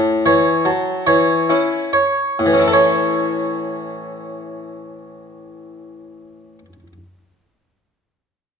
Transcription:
0, 0, Header, 1, 2, 480
1, 0, Start_track
1, 0, Key_signature, 3, "major"
1, 0, Tempo, 818554
1, 864, Tempo, 894188
1, 1345, Time_signature, 6, 3, 24, 8
1, 4686, End_track
2, 0, Start_track
2, 0, Title_t, "Harpsichord"
2, 0, Program_c, 0, 6
2, 0, Note_on_c, 0, 45, 60
2, 0, Note_on_c, 0, 81, 67
2, 135, Note_off_c, 0, 45, 0
2, 150, Note_on_c, 0, 52, 42
2, 152, Note_on_c, 0, 73, 44
2, 153, Note_off_c, 0, 81, 0
2, 383, Note_on_c, 0, 54, 41
2, 387, Note_on_c, 0, 81, 53
2, 390, Note_off_c, 0, 52, 0
2, 391, Note_off_c, 0, 73, 0
2, 619, Note_off_c, 0, 54, 0
2, 625, Note_on_c, 0, 73, 46
2, 626, Note_on_c, 0, 52, 43
2, 633, Note_off_c, 0, 81, 0
2, 876, Note_on_c, 0, 64, 45
2, 879, Note_on_c, 0, 61, 39
2, 881, Note_off_c, 0, 52, 0
2, 881, Note_off_c, 0, 73, 0
2, 1110, Note_on_c, 0, 73, 49
2, 1122, Note_off_c, 0, 64, 0
2, 1123, Note_off_c, 0, 61, 0
2, 1349, Note_off_c, 0, 73, 0
2, 1358, Note_on_c, 0, 45, 52
2, 1394, Note_on_c, 0, 52, 44
2, 1433, Note_on_c, 0, 61, 45
2, 1469, Note_on_c, 0, 64, 44
2, 1509, Note_on_c, 0, 69, 42
2, 1540, Note_on_c, 0, 73, 45
2, 3608, Note_off_c, 0, 45, 0
2, 3644, Note_off_c, 0, 52, 0
2, 3683, Note_off_c, 0, 61, 0
2, 3720, Note_off_c, 0, 64, 0
2, 3760, Note_off_c, 0, 69, 0
2, 3791, Note_off_c, 0, 73, 0
2, 4686, End_track
0, 0, End_of_file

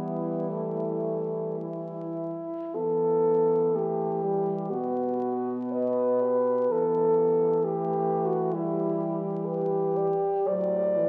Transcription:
0, 0, Header, 1, 5, 480
1, 0, Start_track
1, 0, Key_signature, 1, "minor"
1, 0, Tempo, 1084991
1, 709, Tempo, 1160542
1, 1189, Tempo, 986842
1, 1190, Time_signature, 4, 2, 24, 8
1, 3109, Tempo, 916031
1, 4549, Tempo, 998336
1, 5332, End_track
2, 0, Start_track
2, 0, Title_t, "French horn"
2, 0, Program_c, 0, 60
2, 0, Note_on_c, 0, 64, 41
2, 951, Note_off_c, 0, 64, 0
2, 2132, Note_on_c, 0, 71, 56
2, 2628, Note_on_c, 0, 75, 53
2, 2635, Note_off_c, 0, 71, 0
2, 2872, Note_on_c, 0, 67, 49
2, 2879, Note_off_c, 0, 75, 0
2, 3102, Note_on_c, 0, 69, 44
2, 3109, Note_off_c, 0, 67, 0
2, 3354, Note_on_c, 0, 67, 45
2, 3362, Note_off_c, 0, 69, 0
2, 3586, Note_on_c, 0, 71, 57
2, 3594, Note_off_c, 0, 67, 0
2, 4063, Note_off_c, 0, 71, 0
2, 4066, Note_on_c, 0, 67, 59
2, 4547, Note_on_c, 0, 71, 58
2, 4554, Note_off_c, 0, 67, 0
2, 4794, Note_on_c, 0, 74, 60
2, 4801, Note_off_c, 0, 71, 0
2, 5040, Note_on_c, 0, 72, 50
2, 5048, Note_off_c, 0, 74, 0
2, 5274, Note_on_c, 0, 71, 52
2, 5281, Note_off_c, 0, 72, 0
2, 5332, Note_off_c, 0, 71, 0
2, 5332, End_track
3, 0, Start_track
3, 0, Title_t, "French horn"
3, 0, Program_c, 1, 60
3, 0, Note_on_c, 1, 59, 45
3, 227, Note_on_c, 1, 57, 43
3, 233, Note_off_c, 1, 59, 0
3, 704, Note_off_c, 1, 57, 0
3, 706, Note_on_c, 1, 64, 48
3, 1185, Note_on_c, 1, 69, 65
3, 1191, Note_off_c, 1, 64, 0
3, 1674, Note_on_c, 1, 67, 53
3, 1681, Note_off_c, 1, 69, 0
3, 2139, Note_on_c, 1, 66, 61
3, 2147, Note_off_c, 1, 67, 0
3, 2556, Note_off_c, 1, 66, 0
3, 2639, Note_on_c, 1, 71, 66
3, 3114, Note_on_c, 1, 69, 67
3, 3122, Note_off_c, 1, 71, 0
3, 3599, Note_on_c, 1, 67, 67
3, 3607, Note_off_c, 1, 69, 0
3, 3919, Note_on_c, 1, 66, 59
3, 3927, Note_off_c, 1, 67, 0
3, 4072, Note_on_c, 1, 64, 65
3, 4080, Note_off_c, 1, 66, 0
3, 4408, Note_off_c, 1, 64, 0
3, 4552, Note_on_c, 1, 67, 66
3, 5040, Note_on_c, 1, 74, 80
3, 5047, Note_off_c, 1, 67, 0
3, 5332, Note_off_c, 1, 74, 0
3, 5332, End_track
4, 0, Start_track
4, 0, Title_t, "French horn"
4, 0, Program_c, 2, 60
4, 0, Note_on_c, 2, 55, 39
4, 1017, Note_off_c, 2, 55, 0
4, 1184, Note_on_c, 2, 59, 41
4, 1669, Note_on_c, 2, 57, 47
4, 1676, Note_off_c, 2, 59, 0
4, 1905, Note_on_c, 2, 55, 44
4, 1912, Note_off_c, 2, 57, 0
4, 2132, Note_on_c, 2, 59, 52
4, 2139, Note_off_c, 2, 55, 0
4, 3103, Note_off_c, 2, 59, 0
4, 3106, Note_on_c, 2, 59, 45
4, 3583, Note_off_c, 2, 59, 0
4, 3589, Note_on_c, 2, 57, 51
4, 4073, Note_on_c, 2, 55, 53
4, 4080, Note_off_c, 2, 57, 0
4, 4899, Note_off_c, 2, 55, 0
4, 5041, Note_on_c, 2, 54, 52
4, 5273, Note_on_c, 2, 52, 53
4, 5281, Note_off_c, 2, 54, 0
4, 5332, Note_off_c, 2, 52, 0
4, 5332, End_track
5, 0, Start_track
5, 0, Title_t, "French horn"
5, 0, Program_c, 3, 60
5, 0, Note_on_c, 3, 52, 39
5, 1018, Note_off_c, 3, 52, 0
5, 1185, Note_on_c, 3, 52, 45
5, 2118, Note_off_c, 3, 52, 0
5, 2139, Note_on_c, 3, 47, 49
5, 3091, Note_off_c, 3, 47, 0
5, 3105, Note_on_c, 3, 52, 50
5, 4877, Note_off_c, 3, 52, 0
5, 5044, Note_on_c, 3, 45, 53
5, 5332, Note_off_c, 3, 45, 0
5, 5332, End_track
0, 0, End_of_file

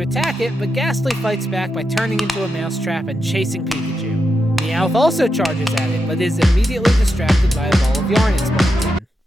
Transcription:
0, 0, Header, 1, 4, 480
1, 0, Start_track
1, 0, Key_signature, 1, "minor"
1, 0, Tempo, 434783
1, 1336, Time_signature, 4, 2, 24, 8
1, 9922, End_track
2, 0, Start_track
2, 0, Title_t, "Analog synth pad"
2, 0, Program_c, 0, 89
2, 0, Note_on_c, 0, 48, 68
2, 0, Note_on_c, 0, 55, 74
2, 0, Note_on_c, 0, 64, 76
2, 3211, Note_off_c, 0, 55, 0
2, 3217, Note_off_c, 0, 48, 0
2, 3217, Note_off_c, 0, 64, 0
2, 3255, Note_on_c, 0, 45, 73
2, 3255, Note_on_c, 0, 60, 80
2, 3256, Note_on_c, 0, 52, 65
2, 7057, Note_off_c, 0, 45, 0
2, 7057, Note_off_c, 0, 52, 0
2, 7057, Note_off_c, 0, 60, 0
2, 7095, Note_on_c, 0, 40, 68
2, 7095, Note_on_c, 0, 47, 67
2, 7095, Note_on_c, 0, 55, 83
2, 9922, Note_off_c, 0, 40, 0
2, 9922, Note_off_c, 0, 47, 0
2, 9922, Note_off_c, 0, 55, 0
2, 9922, End_track
3, 0, Start_track
3, 0, Title_t, "Riser"
3, 0, Program_c, 1, 103
3, 7095, Note_on_c, 1, 60, 80
3, 9922, Note_off_c, 1, 60, 0
3, 9922, End_track
4, 0, Start_track
4, 0, Title_t, "Drums"
4, 260, Note_on_c, 9, 26, 69
4, 370, Note_off_c, 9, 26, 0
4, 1220, Note_on_c, 9, 26, 74
4, 1330, Note_off_c, 9, 26, 0
4, 2180, Note_on_c, 9, 26, 75
4, 2290, Note_off_c, 9, 26, 0
4, 2420, Note_on_c, 9, 26, 51
4, 2531, Note_off_c, 9, 26, 0
4, 2536, Note_on_c, 9, 26, 79
4, 2646, Note_off_c, 9, 26, 0
4, 4100, Note_on_c, 9, 26, 67
4, 4211, Note_off_c, 9, 26, 0
4, 5060, Note_on_c, 9, 26, 76
4, 5170, Note_off_c, 9, 26, 0
4, 6020, Note_on_c, 9, 26, 69
4, 6131, Note_off_c, 9, 26, 0
4, 6260, Note_on_c, 9, 26, 48
4, 6370, Note_off_c, 9, 26, 0
4, 6375, Note_on_c, 9, 26, 74
4, 6486, Note_off_c, 9, 26, 0
4, 7095, Note_on_c, 9, 36, 94
4, 7095, Note_on_c, 9, 38, 46
4, 7205, Note_off_c, 9, 36, 0
4, 7206, Note_off_c, 9, 38, 0
4, 7335, Note_on_c, 9, 42, 78
4, 7445, Note_off_c, 9, 42, 0
4, 7575, Note_on_c, 9, 36, 88
4, 7575, Note_on_c, 9, 38, 49
4, 7685, Note_off_c, 9, 38, 0
4, 7686, Note_off_c, 9, 36, 0
4, 7815, Note_on_c, 9, 42, 74
4, 7925, Note_off_c, 9, 42, 0
4, 8055, Note_on_c, 9, 36, 90
4, 8055, Note_on_c, 9, 38, 50
4, 8166, Note_off_c, 9, 36, 0
4, 8166, Note_off_c, 9, 38, 0
4, 8295, Note_on_c, 9, 42, 80
4, 8406, Note_off_c, 9, 42, 0
4, 8535, Note_on_c, 9, 36, 92
4, 8535, Note_on_c, 9, 38, 50
4, 8646, Note_off_c, 9, 36, 0
4, 8646, Note_off_c, 9, 38, 0
4, 8660, Note_on_c, 9, 42, 37
4, 8770, Note_off_c, 9, 42, 0
4, 8775, Note_on_c, 9, 42, 81
4, 8886, Note_off_c, 9, 42, 0
4, 9015, Note_on_c, 9, 36, 92
4, 9015, Note_on_c, 9, 38, 51
4, 9126, Note_off_c, 9, 36, 0
4, 9126, Note_off_c, 9, 38, 0
4, 9255, Note_on_c, 9, 42, 76
4, 9366, Note_off_c, 9, 42, 0
4, 9495, Note_on_c, 9, 36, 85
4, 9495, Note_on_c, 9, 38, 53
4, 9606, Note_off_c, 9, 36, 0
4, 9606, Note_off_c, 9, 38, 0
4, 9735, Note_on_c, 9, 42, 78
4, 9845, Note_off_c, 9, 42, 0
4, 9922, End_track
0, 0, End_of_file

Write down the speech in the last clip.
attack it, but Gastly fights back by turning into a mousetrap and chasing Pikachu. Meowth also charges at it, but is immediately distracted by a ball of yarn it spawns in.